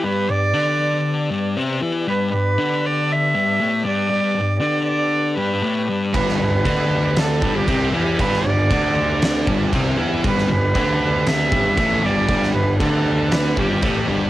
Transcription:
<<
  \new Staff \with { instrumentName = "Cello" } { \time 4/4 \key g \major \tempo 4 = 117 b'8 d''2 r4. | b'8 b'4 d''8 e''4. d''8~ | d''4 d''8 d''4 b'4 r8 | b'8 b'4. a'8. g'8. g'8 |
b'8 d''2 r4. | b'8 b'4. e''4. d''8~ | d''8 b'8 a'4 b'8 g'4 r8 | }
  \new Staff \with { instrumentName = "Tonewheel organ" } { \time 4/4 \key g \major <b g' d''>1~ | <b g' d''>1~ | <b g' d''>1~ | <b g' d''>1~ |
<b g' d''>1~ | <b g' d''>1~ | <b g' d''>1 | }
  \new Staff \with { instrumentName = "Distorted electric guitar" } { \clef bass \time 4/4 \key g \major r1 | r1 | r1 | <g, g>8 g,8 <d d'>4. <g, g>8 <c c'>8 <e e'>8 |
<g, g>8 g,8 <d d'>4. <g, g>8 <c c'>8 <e e'>8 | <g, g>8 g,8 <d d'>4. <g, g>8 <a, a>8 <g, g>8 | <g, g>8 g,8 <d d'>4. <g, g>8 <a, a>8 <g, g>8 | }
  \new Staff \with { instrumentName = "Distorted electric guitar" } { \clef bass \time 4/4 \key g \major <g, g>8 g,8 <d d'>4. <g, g>8 <c c'>8 <e e'>8 | <g, g>8 g,8 <d d'>4. <g, g>8 <a, a>8 <g, g>8 | <g, g>8 g,8 <d d'>4. <g, g>8 <a, a>8 <g, g>8 | <g, g>8 g,8 <d d'>4. <g, g>8 <c c'>8 <e e'>8 |
<g, g>8 g,8 <d d'>4. <g, g>8 <c c'>8 <e e'>8 | <g, g>8 g,8 <d d'>4. <g, g>8 <a, a>8 <g, g>8 | <g, g>8 g,8 <d d'>4. <g, g>8 <a, a>8 <g, g>8 | }
  \new Staff \with { instrumentName = "Picked electric bass" } { \clef bass \time 4/4 \key g \major r1 | r1 | r1 | g,,8 g,,8 d,4. g,,8 c,8 e,8 |
g,,8 g,,8 d,4. g,,8 c,8 e,8 | g,,8 g,,8 d,4. g,,8 a,,8 g,,8 | g,,8 g,,8 d,4. g,,8 a,,8 g,,8 | }
  \new DrumStaff \with { instrumentName = "Drums" } \drummode { \time 4/4 r4 r4 r4 r4 | r4 r4 r4 r4 | r4 r4 r4 r4 | <cymc bd>16 sn8. <cymc bd>4 <cymc sn>8 bd8 <cymc bd>4 |
<cymc bd>16 sn8. <cymc bd>4 <cymc sn>8 bd8 <cymc bd>4 | <cymc bd>16 sn8. <cymc bd>4 <cymc sn>8 bd8 <cymc bd>4 | <cymc bd>16 sn8. <cymc bd>4 <cymc sn>8 bd8 <cymc bd>4 | }
>>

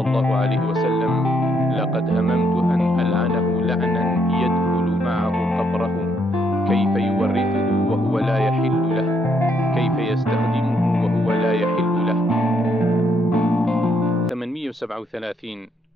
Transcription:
\new Staff \with { instrumentName = "Clean electric guitar" } { \time 12/8 \key bes \lydian \tempo 4. = 118 << { c'8 g'8 e'4 a'4 c'8 g'8 e'2 | a8 a'4. c''8 c'8 a8 a'4. a'8 c'8 | a8 a'8 c'4. c'8 a8 a'8 c'2 | r8 f'8 d'4 g'8 d'8 b8 g'8 d'2 |
c'8 g'8 e'4 a'8 e'8 c'8 f'16 g'16 e'2 | <a d' a'>2 d'4 <a d' a'>4 c''4 d'4 | <a d' a'>4 a'2 <a d' a'>4 c''4 d'4 | } \\ { c4. e4. c4. c8 d8 e8 | f,4. f4. f,4. f4. | f,4. f4. f,2~ f,8 f,8 | g,4. g4. g,4. g,8 a,8 b,8 |
c4. e4. c4. e8 d8 c8 | bes,4. f2. f4. | bes,4. f4. bes,4. f4. | } >> }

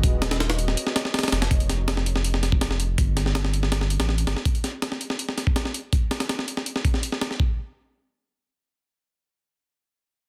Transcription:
<<
  \new Staff \with { instrumentName = "Ambient pad" } { \time 4/4 \key g \phrygian \tempo 4 = 163 <ges' bes' des'' ees''>1 | r1 | r1 | r1 |
r1 | r1 | r1 | }
  \new Staff \with { instrumentName = "Sub bass" } { \clef bass \time 4/4 \key g \phrygian ees,,2 r4. f,,8 | f,,1 | g,,2~ g,,8. a,,8. g,,16 r16 | r1 |
r1 | r1 | r1 | }
  \new DrumStaff \with { instrumentName = "Drums" } \drummode { \time 4/4 <hh bd>8 <hh sn>16 <hh sn>16 <hh sn>16 <hh sn>16 hh16 sn16 hh16 sn16 <hh sn>16 sn16 <hh sn>32 <hh sn>32 <hh sn>32 <hh sn>32 <hh sn>16 <hh sn>16 | <hh bd>16 hh16 <hh sn>8 <hh sn>16 sn16 hh16 sn16 hh16 sn16 <hh sn>16 bd16 <hh sn>16 sn16 hh8 | <hh bd>8 <hh sn>16 sn16 <hh sn>16 sn16 hh16 sn16 <hh sn>16 sn16 hh16 <hh sn>16 sn16 hh16 <hh sn>16 sn16 | <hh bd>16 hh16 <hh sn>8 <hh sn>16 sn16 hh16 sn16 hh16 sn16 <hh sn>16 bd16 <hh sn>16 sn16 hh8 |
<hh bd>8 <hh sn>16 <hh sn>16 <hh sn>16 sn16 hh16 sn16 hh16 sn16 <hh bd>16 sn16 hh16 sn16 <hh sn>16 sn16 | bd4 r4 r4 r4 | r4 r4 r4 r4 | }
>>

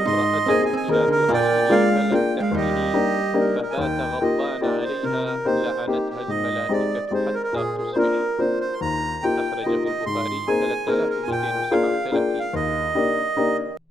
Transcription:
<<
  \new Staff \with { instrumentName = "Accordion" } { \time 3/4 \key ees \major \tempo 4 = 144 << { c'''4 \tuplet 3/2 { aes''8 aes''8 aes''8 } bes'8 bes'8 | g''4 f''4 \tuplet 3/2 { g''4 f''8 } | ees''2 \tuplet 3/2 { bes'8. bes'8 aes''16 } | g''4 ees''4 d''8 c''8 |
bes'8 bes'8 c''4 g'8 g'8 | ees''4 d''8.~ d''32 d''32 c''8 bes'32 r32 bes'16 | \tuplet 3/2 { aes'8. aes'8 c''16 } bes'4 \tuplet 3/2 { c''8. c''8 c'''16 } | bes''4 g''4 ees''8 ees''8 |
c'''4 aes''4 \tuplet 3/2 { bes'8. bes'8 aes''16 } | g''4 f''4 \tuplet 3/2 { g''4 f''8 } | ees''2~ ees''8 r8 | } \\ { ees''4. r4. | d''4. r4. | g'2~ g'8 r8 | r2. |
r2. | r2. | r2. | r2. |
r2. | r2. | r2. | } >> }
  \new Staff \with { instrumentName = "Upright piano" } { \time 3/4 \key ees \major aes,4 <bes c' ees' aes'>8 r8 <bes c' ees' aes'>8 r8 | bes,4 <bes d' f' aes'>8 r8 <bes d' f' aes'>8 r8 | ees,4 <bes d' ees' g'>8 r8 <bes d' ees' g'>8 r8 | ees,4 <bes ees' f' g'>8 r8 <bes ees' f' g'>8 r8 |
c4 <bes c' ees' g'>8 r8 <bes c' ees' g'>8 r8 | aes,4 <aes c' ees' g'>8 r8 <aes c' ees' g'>8 r8 | bes,4 <bes c' d' f'>8 r8 <bes c' d' f'>8 r8 | ees,4 <bes ees' f' g'>8 r8 <bes ees' f' g'>8 r8 |
aes,4 <bes c' ees' aes'>8 r8 <bes c' ees' aes'>8 r8 | bes,4 <bes d' f' aes'>8 r8 <bes d' f' aes'>8 r8 | ees,4 <bes d' ees' g'>8 r8 <bes d' ees' g'>8 r8 | }
  \new Staff \with { instrumentName = "Hollow-body jazz guitar" } { \time 3/4 \key ees \major ees'4 \tuplet 3/2 { c'8 c'8 c'8 } ees8 d8 | bes4 aes4 \tuplet 3/2 { bes4 aes8 } | g2~ g8 r8 | r2. |
r2. | r2. | r2. | r2. |
r2. | r2. | r2. | }
>>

